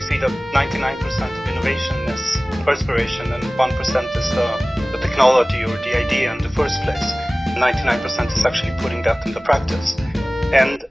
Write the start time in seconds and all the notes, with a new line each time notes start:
Already playing: A4
0.11 A1, kick, closed hi-hat, tambourine, high conga
0.27 A#4, snare, closed hi-hat, tambourine, muted conga, high conga
0.55 G1 C4 E4 G4 B4, kick, closed hi-hat, tambourine, high conga
0.62 A#1 C5
0.72 snare, clap, closed hi-hat, tambourine
0.87 low conga
1.00 A1 C5, kick, closed hi-hat, tambourine
1.09 G#1, high conga
1.18 A1 C4 E4 A4 C5, kick, snare, closed hi-hat, tambourine, muted conga, low conga
1.33 muted conga
1.45 E2 A#4, kick, closed hi-hat, tambourine, high conga
1.55 closed hi-hat
1.63 C5, snare, clap, closed hi-hat, tambourine
1.91 D2, kick, closed hi-hat, tambourine, high conga
2.08 A4, snare, closed hi-hat, tambourine, muted conga, high conga
2.34 C2 C4 E4 A4 C5, kick, closed hi-hat, tambourine, high conga
2.45 E2
2.52 snare, clap, closed hi-hat, tambourine
2.67 low conga
2.80 D2, kick, closed hi-hat, tambourine
2.89 E1, high conga
2.97 F1 C4 F4 A4 B4, kick, snare, closed hi-hat, tambourine, muted conga, low conga
3.04 C5
3.25 C2, kick, closed hi-hat, tambourine, high conga
3.35 closed hi-hat
3.42 C5, snare, clap, closed hi-hat, tambourine
3.56 closed hi-hat, muted conga
3.70 D2, kick, closed hi-hat, tambourine, high conga
3.88 D5, snare, closed hi-hat, tambourine, muted conga, high conga
4.15 C2 C4 F4 G4 C5, kick, closed hi-hat, tambourine, high conga
4.21 E2 A4
4.32 snare, clap, closed hi-hat, tambourine
4.46 muted conga, low conga
4.60 D2, kick, closed hi-hat, tambourine
4.64 E5
4.68 A1, high conga
4.77 A#1 D4 F4 A#4 C5 D5, kick, snare, closed hi-hat, low conga
5.03 F2, kick, closed hi-hat, tambourine, high conga
5.08 D5
5.13 closed hi-hat
5.21 E5, snare, clap, closed hi-hat, tambourine
5.35 muted conga
5.49 G2, kick, closed hi-hat, tambourine, high conga
5.66 D5, snare, closed hi-hat, tambourine, muted conga, high conga
5.94 F2 D4 F4 A#4 D5, kick, closed hi-hat, tambourine, high conga
6.03 A2
6.11 snare, clap, closed hi-hat, tambourine
6.26 low conga
6.39 G2, kick, closed hi-hat, tambourine
6.47 F#1, high conga
6.56 G1 D4 G4 A4 D5 G5, kick, snare, closed hi-hat, muted conga, low conga
6.62 A#4
6.71 muted conga
6.83 D2, kick, closed hi-hat, tambourine, high conga
6.95 F5
7.01 D4 G4 A#4, snare, clap, closed hi-hat, tambourine
7.29 E2 G5, kick, closed hi-hat, tambourine, high conga
7.46 snare, closed hi-hat, tambourine, muted conga, high conga
7.73 D2 D4 G4 A#4 D5, kick, closed hi-hat, tambourine, high conga
7.82 F2 E5
7.91 D4 G4 A#4 D5, snare, clap, closed hi-hat, tambourine
8.05 low conga
8.19 E2 D4 G4 A#4, kick, closed hi-hat, tambourine
8.27 G#1 C5, high conga
8.35 A1 C4 E4 A4 C5 E5, kick, snare, closed hi-hat, muted conga, low conga
8.50 muted conga
8.62 E2, kick, closed hi-hat, tambourine, high conga
8.80 C4 E4 A4, snare, clap, closed hi-hat, tambourine
9.07 D2, kick, closed hi-hat, high conga
9.25 snare, closed hi-hat, tambourine, high conga
9.38 muted conga
9.53 C2 C4 E4 A4 A#4, kick, closed hi-hat, tambourine, high conga
9.59 E2 C5
9.70 C4 E4 A4, snare, clap, closed hi-hat, tambourine
9.84 muted conga, low conga
9.98 D2 C4 E4 A4, kick, closed hi-hat, tambourine
10.06 A1, high conga
10.15 A#1 D4 F4 A#4 C#5, kick, snare, closed hi-hat, tambourine, muted conga, low conga
10.21 D5
10.30 muted conga
10.42 F2, kick, closed hi-hat, tambourine, high conga
10.52 closed hi-hat
10.59 D4 F4 A#4 C5, snare, clap, closed hi-hat, tambourine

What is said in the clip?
see that 99% of innovation is perspiration and 1% is the, the technology or the idea in the first place. 99% is actually putting that into practice. And